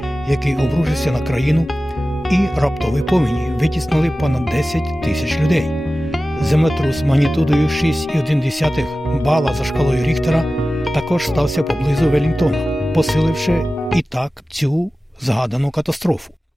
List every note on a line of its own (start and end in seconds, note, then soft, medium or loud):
0.00 0.22 C#2 medium
0.00 0.54 C#3 medium
0.00 0.38 B3 medium
0.00 0.41 F#4 medium
0.00 0.60 F#4 medium
0.00 0.38 G#4 medium
0.00 0.38 C#5 medium
0.30 0.50 C#2 medium
0.57 0.78 C#2 medium
0.57 0.89 B3 medium
0.57 0.86 D#4 medium
0.57 0.90 F#4 medium
0.57 0.90 G#4 medium
0.57 0.90 C#5 medium
0.86 1.06 C#2 medium
0.86 1.72 C#4 medium
0.99 1.74 B3 medium
0.99 1.74 F#4 medium
0.99 1.74 G#4 medium
0.99 1.74 C#5 medium
1.13 1.33 C#2 medium
1.41 1.61 C#2 medium
1.69 1.89 C#2 medium
1.69 2.25 G#4 loud
1.96 2.17 C#2 loud
1.96 2.76 C#3 medium
1.96 2.60 B3 medium
1.96 2.60 F#4 medium
1.96 2.60 G#4 medium
1.96 2.61 B4 medium
2.24 2.45 C#2 loud
2.24 2.80 F#4 loud
2.52 2.72 C#2 loud
2.79 3.00 C#2 loud
2.79 2.90 B3 medium
2.79 2.88 F4 medium
2.79 2.90 F#4 medium
2.79 2.91 G#4 medium
2.79 2.91 C#5 medium
2.93 3.78 B3 medium
2.93 3.78 F#4 medium
2.93 3.79 G#4 medium
2.93 3.01 A#4 medium
3.01 3.82 B4 medium
3.08 3.28 C#2 loud
3.08 3.91 F#4 medium
3.36 3.56 C#2 medium
3.64 3.84 C#2 medium
3.91 4.11 C#2 medium
3.91 4.47 G4 loud
4.18 4.39 D#2 medium
4.18 4.98 D#3 medium
4.18 4.82 A#3 medium
4.18 4.82 D#4 medium
4.18 4.82 G4 medium
4.18 4.83 C#5 medium
4.47 4.67 D#2 loud
4.47 5.04 F4 medium
4.75 4.95 D#2 loud
5.01 5.22 D#2 loud
5.01 5.34 A#3 medium
5.01 5.34 D#4 medium
5.01 5.31 D#4 medium
5.01 5.34 G4 medium
5.01 5.34 C#5 medium
5.30 5.50 D#2 loud
5.30 6.16 C#4 medium
5.43 6.18 A#3 medium
5.43 6.18 D#4 medium
5.43 6.18 G4 medium
5.43 6.18 C#5 medium
5.58 5.78 D#2 medium
5.85 6.06 D#2 medium
6.13 6.33 D#2 medium
6.13 6.70 G4 loud
6.40 6.61 D#2 loud
6.40 7.20 D#3 medium
6.40 7.04 A#3 medium
6.40 7.05 D#4 medium
6.40 7.05 G4 medium
6.40 7.05 C#5 medium
6.69 6.89 D#2 loud
6.69 6.84 F4 medium
6.83 7.26 D#4 medium
6.97 7.17 D#2 medium
7.24 7.44 D#2 medium
7.24 7.35 A#3 medium
7.24 7.35 D#4 medium
7.24 7.32 F4 medium
7.24 7.35 G4 medium
7.24 7.35 C#5 medium
7.38 8.08 A#3 medium
7.38 8.08 D#4 medium
7.38 8.08 G4 medium
7.38 8.08 C#5 medium
7.52 7.72 D#2 loud
7.52 8.32 G4 medium
7.80 8.00 D#2 medium
8.09 8.66 D#4 medium
8.63 8.83 B1 loud
8.63 9.43 B2 medium
8.63 8.95 B3 medium
8.63 8.95 F#4 medium
8.63 8.95 A#4 medium
8.63 9.16 A#4 loud
8.63 8.96 D#5 medium
9.05 9.25 B1 loud
9.05 9.26 B3 medium
9.05 9.26 F#4 medium
9.05 9.26 A#4 medium
9.05 9.27 D#5 medium
9.32 9.64 B3 medium
9.32 9.65 F#4 medium
9.32 9.65 A#4 medium
9.32 9.65 D#5 medium
9.47 9.67 B1 loud
9.47 9.76 G#4 medium
9.74 9.95 B1 loud
9.74 10.06 B3 medium
9.74 10.06 F#4 medium
9.74 10.27 F#4 medium
9.74 10.06 A#4 medium
9.74 10.07 D#5 medium
10.02 10.22 B1 medium
10.16 10.37 B3 medium
10.16 10.37 F#4 medium
10.16 10.38 A#4 medium
10.16 10.38 D#5 medium
10.30 10.50 B1 medium
10.30 10.88 D#4 medium
10.44 10.58 B3 medium
10.44 10.57 F#4 medium
10.44 10.57 A#4 medium
10.44 10.57 D#5 medium
10.57 10.98 A#1 loud
10.57 11.37 A#2 medium
10.57 11.13 C#4 medium
10.57 11.13 F#4 medium
10.57 11.14 A#4 medium
10.57 11.14 D#5 medium
10.87 11.38 A#4 loud
11.27 11.47 A#1 loud
11.27 11.48 C#4 medium
11.27 11.49 F#4 medium
11.27 11.49 A#4 medium
11.27 11.49 C#5 medium
11.54 11.87 C#4 medium
11.54 11.87 F#4 medium
11.54 11.87 A#4 medium
11.54 11.87 D#5 medium
11.69 11.89 A#1 loud
11.69 11.98 G#4 medium
11.96 12.17 A#1 loud
11.96 12.28 C#4 medium
11.96 12.28 F#4 medium
11.96 12.39 F#4 medium
11.96 12.29 A#4 medium
11.96 12.29 D#5 medium
12.24 12.44 A#1 medium
12.38 12.59 C#4 medium
12.38 12.53 F4 medium
12.38 12.60 F#4 medium
12.38 12.60 A#4 medium
12.38 12.60 D#5 medium
12.52 12.72 A#1 medium
12.52 13.10 D#4 medium
12.66 12.98 C#4 medium
12.66 12.98 F#4 medium
12.66 12.98 A#4 medium
12.66 12.98 D#5 medium
12.80 13.00 G1 medium
13.07 13.28 G#1 loud
13.07 13.87 G#2 medium
13.07 13.39 B3 medium
13.07 13.40 F#4 medium
13.07 13.40 G#4 medium
13.07 13.60 A#4 loud
13.07 13.40 D#5 medium
13.49 13.70 G#1 loud
13.49 13.70 B3 medium
13.49 13.71 F#4 medium
13.49 13.71 G#4 medium
13.49 13.71 D#5 medium
13.77 14.00 B3 medium
13.77 14.00 F#4 medium
13.77 14.00 G#4 medium
13.77 14.00 F#5 medium
13.91 14.00 G#1 loud
13.91 14.00 G#4 medium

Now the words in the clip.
який обрушився на країну, і раптові повені витіснили понад 10 тисяч людей. Землетрус магнітудою 6,1 бала за шкалою Ріхтера також стався поблизу Велінгтона, посиливши і так цю згадану катастрофу.